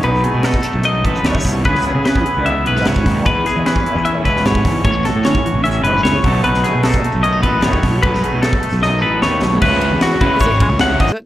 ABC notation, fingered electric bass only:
X:1
M:4/4
L:1/16
Q:1/4=151
K:Bmix
V:1 name="Fingered electric bass" clef=bass
B,,,2 z B,,2 z2 B,,,3 A,,,2 D,,2 =C,,2 | C,,2 z C,2 z2 C,,3 B,,,2 C,,2 D,,2 | E,,2 z E,2 z2 E,,3 C,,2 G,,2 E,,2 | A,,,2 z A,,2 z2 A,,,3 F,,,2 C,,2 B,,,2 |
B,,,2 z B,,2 z2 B,,,3 A,,,2 D,,2 B,,,2 | B,,,2 z B,,2 z2 B,,,3 A,,,2 D,,2 B,,,2 | C,,3 E,,2 z C, z G,,,3 C,,3 G,,, z |]